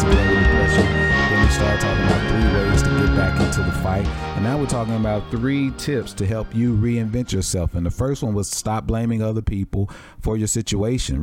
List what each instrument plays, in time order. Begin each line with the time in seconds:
Already playing: overdriven electric guitar D#3 G3 A#3 G4 A#4, transistor combo organ G4 A#4 D#5 F5
0.12 fingered electric bass G2, lead electric guitar A#5, kick, crash
0.45 kick
0.61 fingered electric bass D#2
0.77 lead electric guitar A#5, snare, crash
0.84 lead electric guitar C6
0.92 lead electric guitar A#5
1.10 fingered electric bass C#2, overdriven electric guitar C#3 F3 G#3 C#4 F4 C#5, transistor combo organ F4 G#4 C#5
1.43 fingered electric bass C#2, lead electric guitar G#5, kick, crash
1.92 fingered electric bass G#1
2.09 lead electric guitar G5, snare, crash
2.42 fingered electric bass G#1, kick
2.61 lead electric guitar F5
2.74 fingered electric bass C#3, lead electric guitar F5, kick, crash
3.07 kick
3.24 fingered electric bass C#2
3.40 snare, crash
3.74 fingered electric bass C#2
4.05 fingered electric bass D#2, overdriven electric guitar D#3 G3 A#3 G4, transistor combo organ G4 A#4 D#5, lead electric guitar D#5, kick, crash
4.09 overdriven electric guitar A#4
4.56 fingered electric bass A#1
4.70 snare, crash
4.97 lead electric guitar C#5
5.04 fingered electric bass D#2, kick
5.36 fingered electric bass G2, lead electric guitar F5, kick, crash
5.69 kick
5.86 fingered electric bass G2
6.02 lead electric guitar G5, snare, crash
6.35 fingered electric bass C2
6.67 fingered electric bass A#1, overdriven electric guitar A#2 F3 A#3 C#4 F4 A#4, transistor combo organ F4 A#4 C#5, lead electric guitar F5, kick, crash
7.17 fingered electric bass F2
7.32 snare, crash
7.66 fingered electric bass F2, kick
7.99 fingered electric bass A#2, kick, snare
8.32 mid tom
8.49 fingered electric bass A#1
8.65 snare
8.81 mid tom
8.98 fingered electric bass A#1, snare
9.14 floor tom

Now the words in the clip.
to get over depression. Then we started talking about three ways to get back into the fight. And now we're talking about three tips to help you reinvent yourself. And the first one was stop Stop blaming other people for your situation.